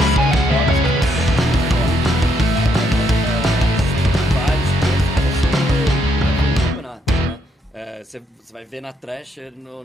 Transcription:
Already playing: C#3 G#3 C#4
0.00 C#2 B5
0.14 C#2 C#3 G#3 C#4, kick
0.18 G#5
0.31 C#2 C#3 G#3 C#4 F#5, kick, snare
0.49 C#3 G#3 C#4 E5, high tom
0.66 C#2 C#3 G#3 C#4 C#5, mid tom
0.82 C#3 G#3 C#4 B4, floor tom
0.87 C#3 G#3
1.00 E1 E2 B2 E3, kick, crash
1.15 E1 E2 B2 E3
1.21 open hi-hat
1.28 kick
1.34 E1 E2 B2 E3, open hi-hat
1.39 snare
1.52 E2 B2 E3, kick, open hi-hat
1.68 B1 E2 B2 E3, kick, open hi-hat
1.85 E1 E2 B2 E3, open hi-hat
2.03 E1 E2 B2 E3, snare, open hi-hat
2.22 E2 B2 E3, kick, open hi-hat
2.39 A1 A2 E3 A3, kick, open hi-hat
2.56 A1 A2 E3 A3, open hi-hat
2.66 kick
2.73 A2 E3 A3, snare, open hi-hat
2.90 A2 E3 A3, kick, open hi-hat
3.08 A2 E3 A3, kick, open hi-hat
3.25 A1 A2 E3 A3, open hi-hat
3.42 A1 A2 E3 A3, snare, open hi-hat
3.60 A1 A2 E3 A3, kick, open hi-hat
3.77 F#1 F#2 C#3 F#3, kick, open hi-hat
3.94 F#1 F#2 C#3 F#3, open hi-hat
4.05 kick
4.11 F#1 F#2 C#3 F#3, snare, open hi-hat
4.28 F#2 C#3 F#3, kick, open hi-hat
4.46 C#2 F#2 C#3 F#3, kick, open hi-hat
4.64 F#1 F#2 C#3 F#3, open hi-hat
4.81 F#1 F#2 C#3 F#3, snare, open hi-hat
4.99 F#2 C#3 F#3, kick, open hi-hat
5.17 C#2 C#3 G#3 C#4, kick, open hi-hat
5.34 C#2 C#3 G#3 C#4, open hi-hat
5.43 kick
5.50 C#3 G#3 C#4, snare, open hi-hat
5.67 C#3 G#3 C#4, kick, open hi-hat
5.86 C#3 G#3 C#4, kick, snare
6.02 C#2 C#3 G#3 C#4
6.06 C#3 C#4
6.20 C#2 C#3 G#3 C#4, mid tom
6.25 C#4
6.37 C#2 C#3 G#3 C#4, floor tom
6.56 E1 E2 B2 E3, kick, snare
7.08 E1 E2 B2 E3, kick, crash

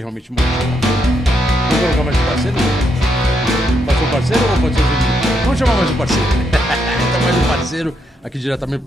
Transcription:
0.37 E1 E2 B2 E3, kick, ride
0.60 E1 E2 B2, ride
0.81 G1 G2 D3 G3, snare, ride
1.04 E1 E2 B2, kick, ride
1.26 B1 B2 F#3 B3, kick, ride
1.48 kick, ride
1.69 A1 A2 E3 A3, snare, ride
1.91 E1 E2 B2, kick, ride
2.12 E1 E2 B2 E3, kick, ride
2.35 E1 E2 B2, ride
2.56 G1 G2 D3 G3, snare, ride
2.79 E1 E2 B2, kick, ride
2.93 snare
3.01 B1 B2 F#3 B3, kick, ride
3.24 kick, ride
3.43 A1 A2 E3 A3, ride
3.48 snare
3.66 E1 E2 B2, kick, ride
3.88 E1 E2 B2 E3, kick, ride
4.10 E1 E2 B2, ride
4.32 G1 G2 D3 G3, snare, ride
4.55 E1 E2 B2, kick, ride
4.76 B1 B2 F#3 B3, kick, ride
5.00 kick, ride
5.21 A1 A2 E3 A3, snare, ride
5.43 E1 E2 B2, kick, ride
5.65 E1 E2 B2 E3, kick, ride
5.87 E1 E2 B2, ride
6.09 G1 G2 D3 G3, snare, ride
6.31 E1 E2 B2, kick, ride
6.53 A#1 A#2 F3 A#3, kick, ride
6.75 ride
6.97 B1 B2 F#3 B3, snare
7.20 snare
7.31 snare
7.40 E1 E2 B2 E3, kick, snare

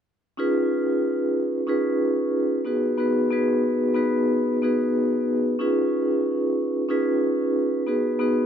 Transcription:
0.37 C#4 D#4 F4 G#4 B4
1.67 C#4 D#4 F4 G#4 B4
2.65 B3 D#4 F#4 G#4 B4
2.98 B3 D#4 F#4 G#4 B4
3.30 B3 D#4 F#4 G#4 B4
3.94 B3 D#4 F#4 G#4 B4
4.62 B3 D#4 F#4 G#4 B4
5.59 C#4 D#4 F4 G#4 B4
6.89 C#4 D#4 F4 G#4 B4
7.86 B3 D#4 F#4 G#4 B4
8.19 B3 D#4 F#4 G#4 B4

